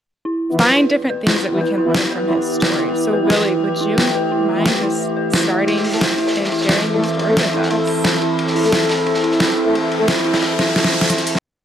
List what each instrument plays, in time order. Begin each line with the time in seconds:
0.25 synth drone E3 B3 G4, synth bell E4, ambient pad E4
0.50 brass ensemble E3 B3 E4, ambient pad B4
0.59 synth bell B4, snare
0.76 synth bell E4
0.98 ambient pad E5
1.10 synth bell B4
1.27 synth bell E4, snare
1.52 brass ensemble E3 B3 E4
1.61 synth bell B4
1.78 synth bell E4
1.86 brass ensemble E3 B3 E4
1.94 snare
2.11 synth bell B4
2.28 brass ensemble E3 B3 E4, synth bell E4
2.62 synth bell B4, snare
2.79 synth bell E4
2.96 synth drone A3
3.13 synth bell B4
3.22 brass ensemble E3 B3 E4
3.30 synth bell E4, snare
3.64 synth bell B4
3.81 synth bell E4
3.98 snare
4.15 synth bell B4
4.32 synth bell E4
4.57 brass ensemble E3 B3 E4
4.66 synth bell B4, snare
4.83 synth bell E4
5.16 synth bell B4
5.33 synth bell E4, snare
5.67 synth drone C4 A4, synth bell E4, ambient pad A4, ride
5.77 snare
5.84 open hi-hat
5.92 brass ensemble A3 E4 A4, snare
6.01 synth bell E4, snare, ride
6.18 synth bell E4, ride
6.27 ambient pad B5, snare
6.35 ride
6.44 snare
6.52 synth bell E4, ride
6.61 snare
6.69 synth bell E4, snare, ride
6.86 ride
6.94 brass ensemble A3 E4 A4
7.03 synth bell E4, ride
7.19 synth bell E4, ride
7.28 brass ensemble A3 E4 A4
7.37 snare, ride
7.45 ride
7.53 synth bell E4, ride
7.63 snare
7.70 brass ensemble A3 E4 A4, synth bell E4, ride
7.87 ride
8.04 synth bell E4, snare, ride
8.22 synth bell E4, ride
8.39 ride, riser
8.47 snare
8.55 synth bell E4, open hi-hat
8.64 brass ensemble A3 E4 A4, snare
8.72 synth bell E4, snare, ride
8.89 snare, ride
9.06 synth bell E4, ride
9.14 snare
9.23 synth bell E4, ride
9.31 snare
9.40 snare, ride
9.57 synth bell E4
9.66 brass ensemble A3 E4 A4
9.74 synth bell E4, ride
9.91 ride
10.00 brass ensemble A3 E4 A4
10.08 synth bell E4, snare, ride
10.17 ride
10.24 synth bell E4, ride
10.34 snare, ride
10.42 snare, ride
10.59 synth bell E4, snare, ride
10.68 snare
10.76 synth bell E4, snare, open hi-hat
10.84 snare
10.93 ride
11.01 snare
11.10 synth bell E4, ambient pad E4, snare, closed hi-hat, ride, riser
11.18 snare, closed hi-hat
11.27 closed hi-hat, open hi-hat
11.35 brass ensemble E3 B3 E4, snare